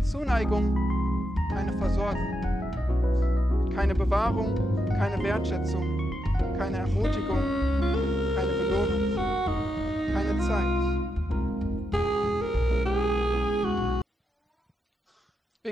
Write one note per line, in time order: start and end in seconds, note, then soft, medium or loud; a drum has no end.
0.00 0.12 F1 medium
0.00 0.24 D#5 loud
0.14 muted upright bass stroke soft
0.26 1.16 C2 medium
0.26 0.39 F3 medium
0.26 0.39 G#3 medium
0.26 0.39 C4 medium
0.26 0.40 D#4 medium
0.26 0.40 G#4 medium
0.43 1.20 F3 medium
0.43 1.20 G#3 medium
0.43 1.20 C4 medium
0.43 1.20 D#4 medium
0.43 1.21 G#4 medium
0.76 0.89 B5 medium
0.90 1.33 C6 loud
1.20 muted upright bass stroke soft
1.36 1.49 D#2 medium
1.36 1.50 A#5 medium
1.50 1.65 C2 loud
1.50 1.95 F3 medium
1.50 1.95 G#3 medium
1.50 1.95 C4 medium
1.50 1.96 D#4 medium
1.50 1.96 G#4 medium
1.50 1.67 G#5 medium
1.66 1.82 C5 medium
1.66 muted upright bass stroke soft
1.81 1.96 F1 medium
1.81 1.98 D#5 loud
2.01 2.13 G#5 medium
2.10 2.27 E1 medium
2.10 2.67 F#3 medium
2.10 2.67 B3 medium
2.10 2.67 C#4 medium
2.10 2.67 E4 medium
2.10 2.68 G#4 medium
2.15 2.29 A#5 loud
2.28 muted upright bass stroke soft
2.33 2.44 G#5 medium
2.42 2.58 E1 medium
2.42 2.59 F#5 medium
2.59 2.74 E5 medium
2.59 muted upright bass stroke soft
2.73 3.61 B1 medium
2.77 2.91 D#5 medium
2.88 2.99 F#3 medium
2.88 2.99 B3 medium
2.88 2.99 C#4 medium
2.88 3.00 E4 medium
2.88 3.00 F#4 medium
3.02 3.36 F#3 medium
3.02 3.36 B3 medium
3.02 3.36 C#4 medium
3.02 3.37 E4 medium
3.02 3.37 B4 medium
3.22 3.35 E5 medium
3.37 3.51 D#5 medium
3.50 4.24 F#3 medium
3.50 4.26 B3 medium
3.50 4.26 C#4 medium
3.50 4.26 E4 medium
3.50 4.26 F#4 medium
3.50 3.61 G#4 medium
3.65 muted upright bass stroke soft
3.81 3.94 C#2 medium
3.95 4.11 B1 medium
4.12 muted upright bass stroke soft
4.25 4.41 G#1 medium
4.25 5.00 F#3 medium
4.25 5.00 C4 medium
4.25 5.00 D#4 medium
4.25 5.00 F4 medium
4.25 5.01 A#4 medium
4.46 4.58 B4 medium
4.56 4.72 G#1 loud
4.56 4.74 C5 medium
4.73 muted upright bass stroke soft
4.77 4.89 D#5 medium
4.87 5.02 G#1 medium
4.87 5.05 F#5 loud
5.03 5.19 A#5 medium
5.03 muted upright bass stroke soft
5.16 6.05 D#2 medium
5.16 5.29 F#3 medium
5.16 5.29 C4 medium
5.16 5.29 D#4 medium
5.16 5.30 F4 medium
5.16 5.30 G#4 medium
5.20 5.35 C6 loud
5.33 6.10 F#3 medium
5.33 6.10 C4 medium
5.33 6.10 D#4 medium
5.33 6.11 F4 medium
5.33 6.11 A#4 medium
5.38 5.50 D#5 medium
5.51 5.66 F#5 medium
5.68 5.81 A#5 medium
5.82 5.97 C6 medium
5.99 6.11 C#6 loud
6.10 6.21 C6 loud
6.10 muted upright bass stroke soft
6.24 6.39 F#1 medium
6.24 6.32 A#5 medium
6.34 6.42 F#5 medium
6.39 6.55 D#2 loud
6.39 6.85 F#3 medium
6.39 6.86 C4 medium
6.39 6.86 D#4 medium
6.39 6.86 F4 medium
6.39 6.86 A#4 medium
6.43 6.61 F5 medium
6.56 muted upright bass stroke soft
6.70 6.85 G#1 medium
6.86 7.00 F#1 medium
7.00 7.16 F#1 medium
7.00 7.57 G#3 medium
7.00 7.57 C4 medium
7.00 7.57 C#4 medium
7.00 7.57 F4 medium
7.00 7.58 A#4 medium
7.04 7.35 D#4 medium
7.31 7.47 F#1 medium
7.31 7.80 C#4 medium
7.61 8.50 C#2 medium
7.78 7.89 G#3 medium
7.78 7.89 C4 medium
7.78 7.90 C#4 medium
7.78 7.90 F4 medium
7.78 7.96 F4 medium
7.78 7.90 C#5 medium
7.92 8.26 G#3 medium
7.92 8.26 C4 medium
7.92 8.26 C#4 medium
7.92 8.27 F4 medium
7.92 8.27 G#4 medium
7.92 9.19 A#4 loud
8.39 9.28 G#3 medium
8.39 9.29 C4 medium
8.39 9.29 C#4 medium
8.39 9.29 F4 medium
8.39 9.29 C5 medium
8.70 8.84 F1 medium
8.85 9.01 C#2 medium
9.02 muted upright bass stroke soft
9.15 9.31 F1 medium
9.15 9.50 F#4 medium
9.46 9.62 F1 medium
9.46 10.41 D#4 medium
9.63 muted upright bass stroke soft
9.77 9.93 F1 medium
9.94 muted upright bass stroke soft
10.07 10.97 C2 medium
10.07 10.20 G#3 medium
10.07 10.20 C4 medium
10.07 10.20 D#4 medium
10.07 10.21 F4 medium
10.07 10.21 G#4 medium
10.24 11.01 G#3 medium
10.24 11.01 C4 medium
10.24 11.01 D#4 medium
10.24 11.02 F4 medium
10.24 11.02 A#4 medium
10.39 11.01 F4 medium
11.00 muted upright bass stroke soft
11.16 11.30 D#2 medium
11.30 11.47 C2 medium
11.30 11.76 G#3 medium
11.30 11.76 C4 medium
11.30 11.76 D#4 medium
11.30 11.77 F4 medium
11.30 11.77 A#4 medium
11.48 muted upright bass stroke soft
11.61 11.77 F1 medium
11.92 12.08 E1 medium
11.92 12.49 G#3 medium
11.92 12.49 B3 medium
11.92 12.49 C#4 medium
11.92 12.49 E4 medium
11.92 12.49 F#4 medium
11.92 12.43 G#4 medium
12.09 muted upright bass stroke soft
12.23 12.39 E1 medium
12.40 12.85 A#4 medium
12.40 muted upright bass stroke soft
12.54 13.43 B1 medium
12.70 12.81 G#3 medium
12.70 12.81 B3 medium
12.70 12.81 C#4 medium
12.70 12.82 E4 medium
12.70 12.82 G#4 medium
12.84 13.18 G#3 medium
12.84 13.19 B3 medium
12.84 13.19 C#4 medium
12.84 13.19 E4 medium
12.84 13.66 G#4 loud
12.84 13.19 G#4 medium
13.32 14.02 G#3 medium
13.32 14.02 B3 medium
13.32 14.02 C#4 medium
13.32 14.02 E4 medium
13.32 14.02 G#4 medium
13.63 13.77 C#2 medium
13.63 14.02 F#4 medium
13.77 13.93 B1 medium
13.95 muted upright bass stroke soft